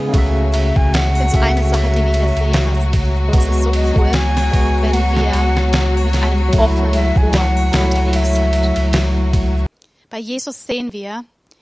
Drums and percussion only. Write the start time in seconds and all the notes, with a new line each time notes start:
0.13 kick, ride, shaker
0.36 shaker
0.53 ride, shaker
0.75 kick, shaker
0.93 snare, ride, shaker
1.15 triangle, shaker
1.33 kick, ride, shaker
1.56 ride, shaker
1.73 ride, shaker
1.96 ride, shaker
2.13 ride, shaker
2.36 ride, shaker
2.53 snare, ride, shaker
2.76 shaker
2.93 kick, ride, shaker
3.16 shaker
3.33 kick, ride, shaker
3.57 shaker
3.73 ride, shaker
3.96 kick, shaker
4.13 snare, ride, shaker
4.37 snare, triangle, shaker
4.53 kick, ride, shaker
4.77 shaker
4.93 ride, shaker
5.16 snare, shaker
5.33 ride, shaker
5.57 snare, shaker
5.73 snare, ride, shaker
5.97 triangle, shaker
6.13 snare, ride, shaker
6.37 shaker
6.53 kick, ride, shaker
6.77 shaker
6.93 ride, shaker
7.16 kick, shaker
7.33 snare, ride, shaker
7.56 triangle, shaker
7.73 snare, ride, shaker
7.96 ride, shaker
8.13 ride, shaker
8.36 ride, shaker
8.53 ride, shaker
8.76 ride, shaker
8.93 snare, ride, shaker
9.17 shaker
9.33 kick, ride, shaker
9.57 shaker